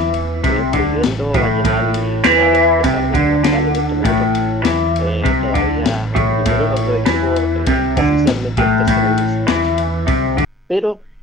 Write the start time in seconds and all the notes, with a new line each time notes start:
Already playing: E2 E3
0.14 ride
0.43 C2 C3, kick, ride
0.73 D2 D3, kick, ride
1.03 A1 A2, snare, ride
1.34 A1 A2, kick, ride
1.65 A1 A2, kick, ride
1.94 ride
2.24 E2 E3, snare, ride
2.55 ride
2.84 C2 C3, kick, ride
3.14 D2 D3, kick, ride
3.44 D2 D3, snare, ride
3.75 ride
4.04 A1 A2, kick, ride
4.35 ride
4.64 E2 E3, snare, ride
4.96 ride
5.23 C2 C3, kick, ride
5.54 D2 D3, kick, ride
5.85 A1 A2, snare, ride
6.15 A1 A2, kick, ride
6.46 A1 A2, kick, ride
6.76 ride
7.05 E2 E3, snare, ride
7.36 ride
7.66 C2 C3, kick, ride
7.97 D2 D3, kick, ride
8.27 A1 A2, snare, ride
8.57 A1 A2, kick, ride
8.88 A1 A2, kick, ride
9.18 ride
9.48 E2 E3, snare, ride
9.63 snare
9.78 ride
10.07 C2 C3, kick, ride
10.37 D2 D3, kick, ride